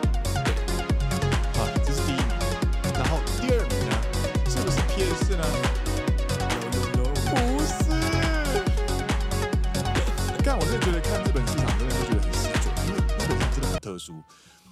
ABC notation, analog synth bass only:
X:1
M:4/4
L:1/16
Q:1/4=139
K:F#
V:1 name="Analog synth bass" clef=bass
z2 F,,, z3 F,,, z3 F,, F,,, z2 F,,, z | z2 F,,, z3 F,,, z3 F,, F,,, z2 F,,, z | z2 F,,, z3 F,,, z3 F,, F,,, z2 F,,, z | z2 F,,, z3 F,,, z3 F,, F,,, z2 F,,, z |
z2 F,,, z3 F,,, z3 F,, F,,, z2 F,,, z | z2 F,,, z3 F,,, z3 F,, F,,, z2 F,,, z | z2 F,,, z3 F,,, z3 F,, F,,, z2 F,,, z | z2 F,,, z3 F,,, z3 C,, F,,, z2 F,,, z |]